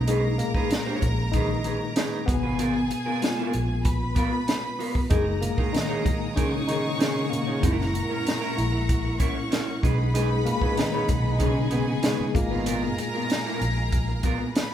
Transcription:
Already playing: B1 G#3 C#4 D#4 A#4 A#5
0.00 A#3
0.07 G#3 D#4 G#4 B4, closed hi-hat
0.24 muted clean electric guitar stroke
0.38 A#2 A#3, muted clean electric guitar stroke, closed hi-hat
0.54 D#4 G#4 B4, kick
0.71 muted clean electric guitar stroke, snare, closed hi-hat
0.86 D#4 G#4 C#5
1.02 A#1, muted clean electric guitar stroke, kick, closed hi-hat
1.19 muted clean electric guitar stroke
1.32 D#3 D#4 G#4, kick, closed hi-hat
1.36 B4
1.50 muted clean electric guitar stroke
1.64 D#4 G#4 B4, closed hi-hat
1.81 muted clean electric guitar stroke
1.96 D#4 G#4 B4, snare, closed hi-hat
2.26 G#1 B2 B3 G#4 G#5, muted clean electric guitar stroke, kick, closed hi-hat
2.43 B3 F4 B4
2.59 B3 F4 A#4, closed hi-hat
2.75 muted clean electric guitar stroke
2.91 muted clean electric guitar stroke, closed hi-hat
3.06 B3 F4 A#4
3.21 G#3 B3 F4, muted clean electric guitar stroke, snare, closed hi-hat
3.38 B3 F4 A#4
3.53 A#1, muted clean electric guitar stroke, closed hi-hat
3.69 muted clean electric guitar stroke
3.85 B4 B5, kick, closed hi-hat
4.00 muted clean electric guitar stroke
4.15 B3 F4 A#4, kick, closed hi-hat
4.31 muted clean electric guitar stroke
4.47 muted clean electric guitar stroke, snare, closed hi-hat
4.64 muted clean electric guitar stroke
4.79 B3 F4 A#4, open hi-hat
4.94 muted clean electric guitar stroke, kick
5.10 F#1 G#3 A#3 D#4 G#4 A#4 F#5 G#5 A#5 D#6, kick, closed hi-hat
5.26 muted clean electric guitar stroke
5.42 A#2 A#3, muted clean electric guitar stroke, closed hi-hat
5.57 D#4 G#4 A#4, kick
5.73 D#3 D#4, muted clean electric guitar stroke, snare, closed hi-hat
5.89 D#4 G#4 C#5
6.05 G#3 A#3 D#4, muted clean electric guitar stroke, kick, closed hi-hat
6.21 muted clean electric guitar stroke
6.36 C#3 C#4 D#4 G#4 A#4 C#5 C#6, kick, closed hi-hat
6.52 muted clean electric guitar stroke
6.68 D#3 D#4 G#4 A#4, closed hi-hat
6.84 muted clean electric guitar stroke
6.99 C#3 C#4 D#4 G#4 A#4, snare, closed hi-hat
7.30 A#2 A#3, muted clean electric guitar stroke, closed hi-hat
7.47 D#4 G#4 C#5
7.62 F#1 G#3 A#3 C#4 E4 A#4 E5 A#5 C#6, kick, closed hi-hat
7.78 muted clean electric guitar stroke, snare
7.94 muted clean electric guitar stroke, closed hi-hat
8.09 C#4 E4 A#4
8.25 muted clean electric guitar stroke, snare, closed hi-hat
8.40 C#4 E4 A#4
8.57 A#1 G#3 A#3 E4, muted clean electric guitar stroke, closed hi-hat
8.72 muted clean electric guitar stroke
8.89 kick, closed hi-hat
9.04 muted clean electric guitar stroke
9.19 C#4 E4 A#4 C#5 C#6, kick, closed hi-hat
9.36 muted clean electric guitar stroke
9.51 C#4 E4 A#4, snare, closed hi-hat
9.67 muted clean electric guitar stroke
9.82 B1 G#3 C#4 D#4 G#4 B4 D#5 B5, kick, closed hi-hat
9.99 muted clean electric guitar stroke
10.14 G#3 D#4 G#4 B4, closed hi-hat
10.31 muted clean electric guitar stroke
10.45 A#2 A#3, muted clean electric guitar stroke, closed hi-hat
10.61 D#4 G#4 B4, kick
10.77 D#3 D#4, muted clean electric guitar stroke, snare, closed hi-hat
10.93 D#4 G#4 C#5
11.08 B1, muted clean electric guitar stroke, kick, closed hi-hat
11.24 muted clean electric guitar stroke
11.32 D#4
11.39 C#3 C#4 D#4 G#4 B4 G#5, kick, closed hi-hat
11.55 muted clean electric guitar stroke
11.70 B2 B3 D#4 G#4 B4, closed hi-hat
11.87 muted clean electric guitar stroke
12.03 G#3 D#4 G#4 B4, snare, closed hi-hat
12.20 muted fingered electric bass stroke
12.34 G#1 A#2 G#3 A#3 D#4 F4 A#4 D#5 F5 G#5 A#5, muted clean electric guitar stroke, kick, closed hi-hat
12.51 B3 F4 B4
12.66 B3 F4 A#4, closed hi-hat
12.83 muted clean electric guitar stroke
12.98 muted clean electric guitar stroke, closed hi-hat
13.14 B3 F4 A#4
13.30 muted clean electric guitar stroke, snare, closed hi-hat
13.45 B3 F4 A#4
13.61 A#1, muted clean electric guitar stroke, closed hi-hat
13.77 muted clean electric guitar stroke
13.92 kick, closed hi-hat
14.09 muted clean electric guitar stroke
14.23 B3 F4 A#4, kick, closed hi-hat
14.40 muted clean electric guitar stroke
14.55 B4 B5, muted clean electric guitar stroke, snare, closed hi-hat
14.71 muted clean electric guitar stroke

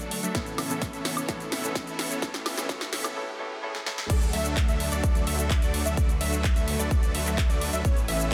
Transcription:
Already playing: D3 A3 D4 F#4 A4, riser
0.00 F#3 A3 D4 A4 D5, shaker
0.11 open hi-hat
0.23 F#3 A3 D4 A4 E5, closed hi-hat, shaker
0.34 A2 C#3 E3 B3 C#4 E4 A4 C#5, kick, snare, closed hi-hat, shaker
0.46 closed hi-hat, shaker
0.58 E3 B3 C#4 A4 E5, snare, open hi-hat, high woodblock
0.69 A2 B3 C#4 E4 A4, closed hi-hat, shaker
0.82 kick, snare, closed hi-hat, shaker
0.93 E3 B3 C#4 A4 E5, closed hi-hat, shaker
1.05 snare, open hi-hat
1.17 E3 B3 C#4 A4 C#5, high woodblock, shaker
1.28 A2 E3 B3 C#4 E4 A4 C#5, kick, snare, closed hi-hat, shaker
1.40 closed hi-hat, shaker
1.52 E3 B3 C#4 A4 E5, snare, open hi-hat
1.62 A2 B3 C#4 E4 A4, closed hi-hat, shaker
1.75 kick, snare, closed hi-hat, shaker
1.87 E3 B3 C#4 A4 E5, closed hi-hat, shaker
1.99 snare, open hi-hat
2.11 E3 B3 C#4 A4 C#5, closed hi-hat, shaker
2.22 A2 B3 C#4 E4 G4 A4, kick, snare, closed hi-hat, shaker
2.34 snare, closed hi-hat, shaker
2.46 E3 B3 C#4 A4 E5, snare, open hi-hat, high woodblock
2.56 A2 B3 C#4 E4 A4, snare, closed hi-hat, shaker
2.69 A2 E3 B3 C#4 E4 A4 C#5, kick, snare, closed hi-hat, shaker
2.81 snare, closed hi-hat, shaker
2.93 E3 B3 C#4 A4 E5, snare, open hi-hat
3.03 A2 B3 C#4 E4 A4, snare, high woodblock, shaker
3.15 A2 B3 C#4 E4 A4
3.39 A2 B3 C#4 E4 A4
3.62 A2 B3 C#4 E4 A4
3.75 snare
3.86 A2 B3 C#4 E4 A4, snare
3.98 snare
4.10 D2 D3 F#3 A3 D4 F#4 A4 D5, kick, closed hi-hat, crash, shaker
4.22 closed hi-hat, shaker
4.33 D2 F#3 A3 D4 A4 E5, open hi-hat
4.45 closed hi-hat, shaker
4.57 kick, clap, closed hi-hat, shaker
4.68 D2 F#3 A3 D4 A4 E5, closed hi-hat, shaker
4.80 open hi-hat
4.92 D2 F#3 A3 D4 A4 D5, closed hi-hat, shaker
5.04 D2 F#3 A3 D4 A4 D5, kick, closed hi-hat, shaker
5.15 closed hi-hat, shaker
5.27 D2 F#3 A3 D4 A4 E5, open hi-hat
5.39 closed hi-hat, shaker
5.50 kick, clap, closed hi-hat, shaker
5.62 D2 F#3 A3 D4 A4 D5, closed hi-hat, shaker
5.74 open hi-hat
5.85 D2 F#3 A3 D4 A4 E5, closed hi-hat, shaker
5.97 D2 A3 A4 B4 D5, kick, closed hi-hat, shaker
6.09 closed hi-hat, shaker
6.21 D2 F#3 A3 D4 A4 E5, open hi-hat
6.33 closed hi-hat, shaker
6.44 kick, clap, closed hi-hat, shaker
6.56 D2 F#3 A3 D4 A4 E5, closed hi-hat, shaker
6.68 open hi-hat
6.79 D2 F#3 A3 D4 A4 D5, closed hi-hat, shaker
6.91 D2 F#3 A3 D4 A4 D5, kick, closed hi-hat, shaker
7.03 closed hi-hat, shaker
7.14 D2 F#3 A3 D4 A4 E5, open hi-hat
7.26 clap, closed hi-hat, shaker
7.38 kick, clap, closed hi-hat, shaker
7.50 D2 F#3 A3 D4 A4 D5, closed hi-hat, shaker
7.61 open hi-hat
7.73 D2 F#3 A3 D4 A4 E5, closed hi-hat, shaker
7.85 A1 C#3 E3 B3 C#4 E4 A4 C#5, kick, closed hi-hat, shaker
7.97 closed hi-hat, shaker
8.08 A1 E3 B3 C#4 A4 E5, open hi-hat
8.21 shaker

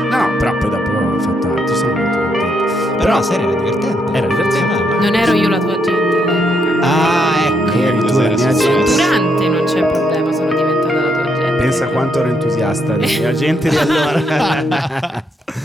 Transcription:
Already playing: C3 A#3 C4 D#4 A#4 A#5
0.03 G#3 D5
0.67 G4
1.14 A#4
1.46 G#4
1.58 D#5
1.96 F5
2.35 D#5
3.33 D5
4.31 D5
4.68 C3 F3 D#4 D#7
5.11 F4
5.27 D#4
5.43 A4
5.88 D#5
6.28 F5
7.04 G#3 D#5
7.65 D#4
8.08 A#4
8.56 G#4
8.60 C5
8.98 C#5
9.82 D#5
10.39 F4
10.51 D#5
10.90 F5
11.27 D#5
11.66 D#3
12.07 D#4
12.14 A#4
12.58 G4
14.01 C3
14.54 A#3

